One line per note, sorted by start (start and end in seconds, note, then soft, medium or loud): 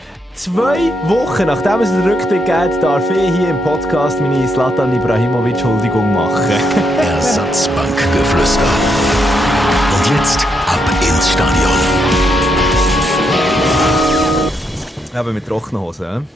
0.54 5.47 F#2 soft
0.54 5.47 F#3 soft
0.54 5.47 C#4 soft
0.54 5.47 A#4 soft
0.54 5.47 F#5 soft
5.51 10.37 C#3 soft
5.51 7.66 F#3 soft
5.51 10.37 C#4 soft
5.51 7.67 A#4 soft
5.51 7.67 F#5 soft
7.98 10.37 G#3 soft
7.98 9.30 B4 soft
7.98 10.36 F5 soft
9.33 10.71 G#4 soft
10.75 13.30 F#2 soft
10.75 13.29 F#3 soft
10.75 13.36 C#4 soft
10.75 12.08 A#4 medium
10.75 12.06 F#5 soft
12.05 13.34 C#5 soft
12.05 12.46 A#5 soft
12.47 12.91 A#5 soft
12.89 13.33 G#5 soft
13.31 14.49 F#2 soft
13.31 13.77 D#3 soft
13.31 14.49 D#4 soft
13.31 14.49 D#5 medium
13.31 14.49 F#5 soft
13.76 14.21 C#3 soft
14.19 14.49 E3 soft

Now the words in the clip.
zwei Wochen nachdem es den Rücktritt geht, darf ich hier im Podcast meine Slatan Ibrahimovic Huldigung machen. Ersatzbankgeflüster. Und jetzt ab ins Stadion. Eben mit trockenen Hosen?